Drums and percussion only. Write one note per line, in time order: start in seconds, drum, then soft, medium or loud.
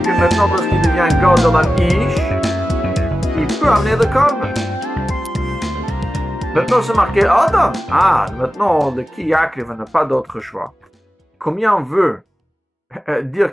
0.04 closed hi-hat medium
0.31 snare loud
0.31 closed hi-hat medium
0.58 closed hi-hat medium
0.84 kick loud
0.84 closed hi-hat medium
1.10 kick loud
1.10 closed hi-hat medium
1.37 snare loud
1.37 closed hi-hat medium
1.63 kick medium
1.63 closed hi-hat medium
1.78 kick loud
1.90 kick loud
1.90 closed hi-hat medium
2.17 kick loud
2.17 closed hi-hat medium
2.43 snare loud
2.43 closed hi-hat medium
2.70 kick medium
2.70 closed hi-hat medium
2.96 kick loud
2.96 closed hi-hat medium
3.23 kick loud
3.23 closed hi-hat medium
3.49 snare loud
3.49 closed hi-hat medium
3.76 open hi-hat medium
4.02 kick loud
4.02 closed hi-hat loud
4.29 closed hi-hat medium
4.56 snare loud
4.56 closed hi-hat medium
4.82 closed hi-hat medium
5.09 kick loud
5.09 closed hi-hat medium
5.35 kick loud
5.35 closed hi-hat medium
5.62 snare loud
5.62 closed hi-hat medium
5.88 kick loud
5.88 closed hi-hat medium
6.03 kick loud
6.15 kick loud
6.15 closed hi-hat loud
6.41 kick medium
6.41 closed hi-hat medium
6.68 snare loud
6.68 closed hi-hat medium
6.95 kick loud
6.95 closed hi-hat medium
7.21 kick loud
7.21 closed hi-hat medium
7.48 kick loud
7.48 closed hi-hat medium
7.74 snare loud
7.74 closed hi-hat medium
8.01 closed hi-hat medium
8.27 kick loud
8.27 closed hi-hat medium
8.54 closed hi-hat medium
8.81 snare loud
8.81 closed hi-hat medium
9.07 closed hi-hat medium
9.33 kick loud
9.33 closed hi-hat medium
9.60 kick loud
9.60 closed hi-hat medium
9.87 snare loud
9.87 closed hi-hat medium
10.13 kick loud
10.13 closed hi-hat medium
10.27 kick loud
10.40 kick loud
10.40 closed hi-hat medium
10.66 kick medium
10.66 closed hi-hat medium
10.93 snare loud
10.93 closed hi-hat medium
11.20 kick medium
11.20 closed hi-hat medium
11.46 kick loud
11.46 closed hi-hat medium
11.72 kick loud
11.72 closed hi-hat medium
11.99 closed hi-hat medium
11.99 high tom medium
12.26 mid tom loud
12.26 open hi-hat medium
12.40 floor tom loud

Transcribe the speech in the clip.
que maintenant, lorsqu'il devient gadol ish, il peut amener le corbe. Maintenant, c'est marqué Adam. Ah, maintenant, le qui n'a pas d'autre choix. Combien on veut euh, dire